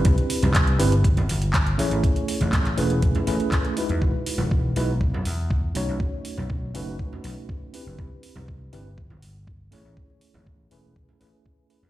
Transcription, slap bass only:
\new Staff \with { instrumentName = "Slap bass" } { \clef bass \time 4/4 \key a \lydian \tempo 4 = 121 c,16 r8 c,8. g,,8. g,,16 g,,4 a,,16 a,,16 | r8. a,,8. e,,8. r16 a,,16 r4 e,16 | e,,16 r8 e,,8. b,,8. b,,16 e,4 b,,16 b,,16 | r8. b,,8. fis,,8. r16 b,,16 r4 fis,,16 |
c,16 r8 c,8. g,,8. g,,16 g,,4 a,,16 a,,16 | r8. a,,8. e,,8. r16 a,,16 r4 e,16 | }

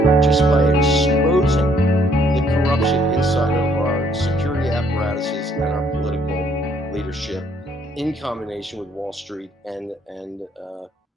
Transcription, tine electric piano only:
\new Staff \with { instrumentName = "Tine electric piano" } { \time 4/4 \key d \major \tempo 4 = 87 << { r1 | r1 | r1 | r2. <e'' a''>16 <fis'' b''>8 <fis'' cis'''>16 | } \\ { <d' a' cis'' fis''>1 | <e' a' cis'' fis''>1 | <d' a' cis'' fis''>2. <d' a' cis'' fis''>4 | <e' a' cis'' fis''>1 | } >> }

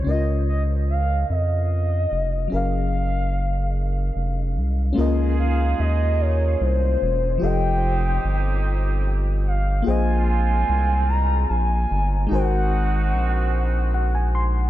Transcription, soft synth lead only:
\new Staff \with { instrumentName = "Soft synth lead" } { \time 6/8 \key des \lydian \tempo 4. = 49 ees''8 ees''8 f''8 ees''4. | f''2 r4 | r8 f''8 ees''8 des''8 c''4 | g''2 r8 f''8 |
aes''8 aes''4 bes''8 aes''4 | ges''2~ ges''8 r8 | }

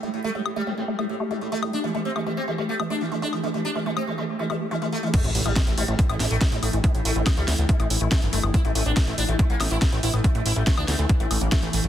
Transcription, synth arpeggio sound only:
\new Staff \with { instrumentName = "Synth arpeggio sound" } { \time 4/4 \key c \mixolydian \tempo 4 = 141 a16 r16 a16 a16 r16 a16 a16 r16 a16 a16 r16 a16 a16 r16 a16 a16 | r16 a16 a16 r16 a16 a16 r16 a16 a16 r16 a16 a16 r16 a16 a16 r16 | a16 a16 r16 a16 a16 r16 a16 a16 r16 a16 a16 r16 a16 a16 r16 a16 | a16 a16 r16 a16 a16 r16 a16 a16 r16 a16 a16 r16 a16 a16 r16 a16 |
a16 r16 a16 a16 r16 a16 a16 r16 a16 a16 r16 a16 a16 r16 a16 a16 | r16 a16 a16 r16 a16 a16 r16 a16 a16 r16 a16 a16 r16 a16 a16 r16 | a16 a16 r16 a16 a16 r16 a16 a16 r16 a16 a16 bes16 a16 a16 r16 a16 | }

